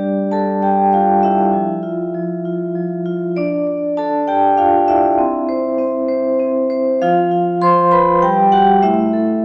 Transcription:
Already playing: G3 D4 D5
0.00 G4
0.32 G3 A4 A5
0.63 G4 G5
0.92 G3 F4 F5
1.23 E4 G4 E5
1.53 F3
1.83 F4
2.14 F3
2.45 F4
2.75 F3
3.06 F4
3.36 D4 D5
3.67 D5
3.97 D4 A4 A5
4.28 G4 D5 G5
4.57 D4 F4 F5
4.88 E4 D5 E5
5.18 C4
5.49 C5
5.78 C4
6.09 C5
6.39 C4
6.70 C5
7.02 F3 F4 F5
7.31 F4
7.62 F3 C5 C6
7.91 F4 B4 B5
8.22 G3 G4 G5
8.52 F#4 G4 F#5
8.82 A3 E4 E5
9.13 A4

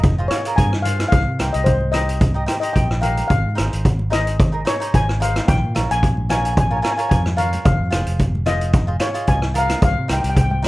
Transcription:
Already playing: F1 D#5
0.03 kick, closed hi-hat
0.18 F4 G#4 C5
0.28 F4 G#4 C#5, cross-stick, closed hi-hat
0.33 D#5
0.45 F4 G#4 A#4, closed hi-hat
0.56 G2 G#5, kick, closed hi-hat
0.73 cross-stick
0.82 F4 G#4 F5, closed hi-hat, low conga
0.87 C5
0.99 cross-stick, closed hi-hat, high conga
1.09 C2 F5, kick, closed hi-hat
1.27 C3
1.39 C2 D#4 G4 C5, cross-stick, closed hi-hat
1.53 C2 D#5, closed hi-hat
1.64 C5, kick, closed hi-hat
1.81 high conga
1.92 D#4 G4 C5 D#5, cross-stick, closed hi-hat, low conga
2.09 closed hi-hat
2.21 kick, closed hi-hat
2.34 D#4 G4 D#5
2.46 D#4 G4 C5, cross-stick, closed hi-hat
2.60 D#4 G4 C5 D#5, closed hi-hat
2.73 A#1 G5, kick, closed hi-hat
2.91 cross-stick
3.01 D#4 G4 A#4 F5, closed hi-hat, low conga
3.17 closed hi-hat, high conga
3.28 G#1 F5, kick, closed hi-hat
3.46 G#2
3.55 G#1 D#4 G#4 C5, cross-stick, closed hi-hat
3.73 G#1, closed hi-hat
3.85 kick, closed hi-hat
3.99 high conga
4.10 D#4 G#4 C5 D#5, cross-stick, closed hi-hat, low conga
4.27 closed hi-hat
4.40 kick, closed hi-hat
4.52 D#4 G#4 A#4
4.65 D#4 G#4 C5 C#5, cross-stick, closed hi-hat
4.80 D#4 G#4 C5, closed hi-hat
4.94 G#1 G#5, kick, closed hi-hat
5.09 cross-stick
5.20 D#4 G#4 C5 F5, closed hi-hat, low conga
5.36 cross-stick, closed hi-hat, high conga
5.48 A#1 G5, kick, closed hi-hat
5.64 A#2
5.75 A#1 F4 A#4 C#5, cross-stick, closed hi-hat, high conga, low conga
5.91 A#1 G#5, closed hi-hat
6.03 kick, closed hi-hat
6.17 high conga
6.29 F4 A#4 C#5 G#5, cross-stick, closed hi-hat, low conga
6.38 G#5
6.45 G#5, closed hi-hat
6.53 G#5, kick
6.57 G#5, closed hi-hat
6.68 F4 A#4 G#5
6.72 C#5
6.77 G#5
6.81 F4 A#4 C#5 G#5, cross-stick, closed hi-hat
6.91 G#5
6.97 F4 A#4 C#5 G#5, closed hi-hat
7.09 F2 G#5, kick, closed hi-hat
7.26 cross-stick, high conga
7.36 F4 A#4 C#5 F5, closed hi-hat, low conga
7.53 closed hi-hat, high conga
7.65 F1 F5, kick, closed hi-hat
7.80 F2
7.91 F1 F4 G#4 C5, cross-stick, closed hi-hat
8.06 F1, closed hi-hat
8.19 kick, closed hi-hat
8.35 high conga
8.46 F4 G#4 C5 D#5, cross-stick, closed hi-hat, low conga
8.61 closed hi-hat
8.73 kick, closed hi-hat
8.87 F4 G#4 C5
9.00 F4 G#4 C5 C#5, cross-stick, closed hi-hat
9.14 F4 G#4 D#5, closed hi-hat
9.27 C2 G#5, kick, closed hi-hat
9.42 cross-stick
9.54 F4 G#4 A#4, closed hi-hat, low conga
9.58 F5
9.68 cross-stick, closed hi-hat, high conga
9.82 C2 F5, kick, closed hi-hat
9.98 C3
10.08 C2 D#4 G4 C5, cross-stick, closed hi-hat
10.13 G5
10.22 C2 G5, closed hi-hat
10.30 G5
10.35 G5, kick, closed hi-hat
10.41 G5
10.50 G5, high conga
10.62 D#4 G4 C5, low conga

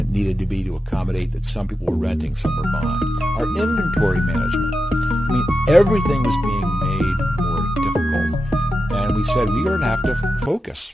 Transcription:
Already playing: D#1
0.93 D#1
1.88 D#2
2.26 C#1
2.45 D#1 D#3 D#6
2.64 F#3 F6
2.83 A#3 D#6
3.02 D#1 D#4
3.20 D#5 C#6
3.40 D#4 D#6
3.49 D#2
3.59 A#3 F6
3.73 D#1
3.78 F#3
3.96 D#1 D#3 F#6
4.15 F#3 F#6
4.34 A#3 F6
4.53 D#4
4.72 C#1 D#5 D#6
4.82 D#1
4.91 D#1 D#4 F6
5.10 A#3
5.29 F#3 D#6
5.48 D#1 D#2 C#6
5.67 C#3 D#6
5.86 F3 C#6
6.05 D#1 G#3
6.24 C#4 B5
6.43 G#3 C#6
6.62 F3 D#6
6.81 C#3
7.00 D#1 D#2 F6
7.19 C#3 F6
7.38 F3 D#6
7.57 G#3
7.76 C#4 C#6
7.95 D#2 G#3 G#6
8.14 F3
8.33 C#1 C#3
8.52 D#1 D#3 D#6
8.71 F#3 F6
8.90 A#3 D#6
9.09 D#1 D#4
9.28 D#5 C#6
9.47 D#4 D#6
9.57 D#2
9.66 A#3 F6
9.80 D#1
9.85 F#3
10.04 D#1 D#3 F#6
10.23 F#3 F#6
10.42 A#3 F6

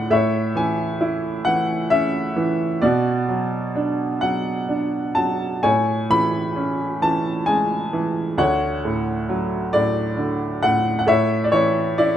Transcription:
Already playing: A2 D3 F#3 D5 F#5
0.10 A2 C#5 E5
0.55 E3 G#5
1.01 E4
1.45 E3 F#5
1.90 C#4 E5
2.36 E3
2.82 B2 F#4 D5
3.29 F#3
3.76 D4
4.21 F#3 F#5
4.69 D4
5.15 F#3 A5
5.63 A2 C#5 G#5
6.10 E3 B5
6.56 C#4
7.02 E3 A5
7.46 G#3 G#5
7.93 E3
8.38 D2 C#5 F#5
8.85 A2
9.29 F#3
9.73 A2 D5
10.17 D3
10.63 A2 F#5
10.99 F#5
11.07 A2 C#5 E5
11.44 D5
11.52 E3 C#5
11.98 E4 D5

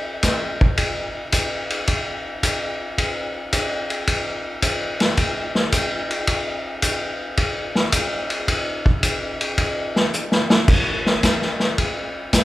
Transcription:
0.23 kick, snare, hi-hat pedal, ride
0.61 kick
0.78 kick, ride
1.32 kick, hi-hat pedal, ride
1.70 ride
1.88 kick, ride
2.43 kick, hi-hat pedal, ride
2.98 kick, ride
3.53 kick, hi-hat pedal, ride
3.90 ride
4.07 kick, ride
4.62 kick, hi-hat pedal, ride
5.00 snare, ride
5.17 kick, ride
5.55 snare
5.72 kick, hi-hat pedal, ride
6.11 ride
6.27 kick, ride
6.82 kick, hi-hat pedal, ride
7.37 kick, ride
7.75 snare
7.92 kick, hi-hat pedal, ride
8.30 ride
8.48 kick, ride
8.86 kick
9.03 kick, hi-hat pedal, ride
9.41 ride
9.58 kick, ride
9.96 snare
10.13 hi-hat pedal
10.32 snare
10.50 snare
10.68 kick, crash
11.06 snare
11.23 kick, snare, hi-hat pedal, ride
11.42 snare
11.60 snare
11.78 kick, ride
12.33 kick, snare, hi-hat pedal, ride

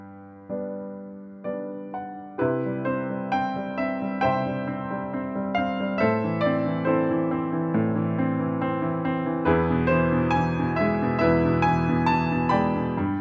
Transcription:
Already playing: G2 B4 G5
0.49 G3 B3 D4
1.44 G3 B3 D4 D5
1.94 F#5
2.38 C3 E4 G4 B4
2.66 G3
2.85 C4 C5
3.09 G3
3.32 C4 G5
3.56 G3
3.78 C4 E5
4.02 G3
4.21 C3 C5 E5 G5
4.46 G3
4.67 C4
4.90 G3
5.13 C4
5.35 G3
5.55 C4 F5
5.80 G3
5.98 A2 A4 C5 E5
6.24 E3
6.41 D5
6.46 C4
6.66 E3
6.85 C4 E4 A4 C5
7.11 E3
7.31 C4
7.52 E3
7.74 A2
7.95 E3
8.19 C4
8.39 E3
8.62 C4
8.82 E3
9.05 C4
9.26 E3
9.45 E2 E4 G#4 B4
9.70 B2
9.87 E3 C5
10.12 B2
10.31 G#5
10.36 E3
10.59 B2
10.76 E5
10.81 G#3
11.02 B2
11.19 E4 B4 E5
11.24 E2
11.45 B2
11.62 G#5
11.67 E3
11.89 B2
12.06 A5
12.11 E3
12.32 B2
12.49 G#3 D5 G5 B5
12.75 B2
12.97 G2

